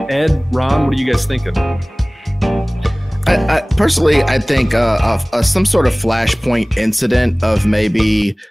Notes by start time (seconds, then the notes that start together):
Already playing: G1
0.11 closed hi-hat
0.28 F1, kick, closed hi-hat
0.53 closed hi-hat
0.69 G1 G#3 C4 F4 G#4, kick, closed hi-hat
0.97 closed hi-hat
1.13 G#1, kick, cross-stick, closed hi-hat
1.38 closed hi-hat
1.55 F1 G#3 C4 F4 G#4, kick, closed hi-hat
1.82 closed hi-hat
1.99 kick, closed hi-hat
2.25 G1, closed hi-hat
2.41 A#1 G3 A#3 D4 G4, kick, cross-stick, closed hi-hat
2.68 closed hi-hat
2.85 G1, kick, cross-stick, closed hi-hat
3.12 G1, closed hi-hat
3.28 A#1 G3 A#3 D4 G4, kick, closed hi-hat
3.54 closed hi-hat
3.71 F1, kick, closed hi-hat
3.96 closed hi-hat
4.13 G#1 G#3 C4 F4 G#4, kick, closed hi-hat
4.41 closed hi-hat
4.56 G#1, kick, cross-stick, closed hi-hat
4.82 muted clean electric guitar stroke, closed hi-hat
4.98 F1 G#3 C4 F4 G#4, kick, closed hi-hat
5.25 closed hi-hat
5.42 G1, kick, closed hi-hat
5.69 closed hi-hat
5.85 G3 A#3 D4 G4, kick, closed hi-hat
6.11 closed hi-hat
6.28 A#1, kick, cross-stick, closed hi-hat
6.54 closed hi-hat
6.71 G1 G3 A#3 D4 G4, kick, closed hi-hat
6.98 closed hi-hat
7.14 F1, kick, closed hi-hat
7.40 closed hi-hat
7.56 G1 G#3 C4 F4 G#4, kick, closed hi-hat
7.84 closed hi-hat
7.99 G#1, kick, cross-stick, closed hi-hat